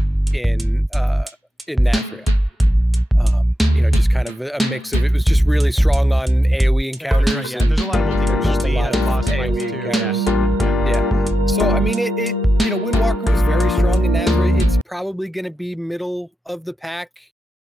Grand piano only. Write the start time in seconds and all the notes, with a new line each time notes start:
7.93 G3 A#3 D4 F4
8.44 G3 A#3 D4 F4
8.93 G3 A#3 D4 F4
10.26 G3 A#3 D4 F4
10.60 G3 A#3 D4 F4
11.11 G3 A#3 D4 F4
11.60 G3 A#3 D4 F4
12.93 G3 A#3 D4 F4
13.26 F3 A#3 D4 F4
13.77 F3 A#3 D4 F4
14.26 F3 A#3 D4 F4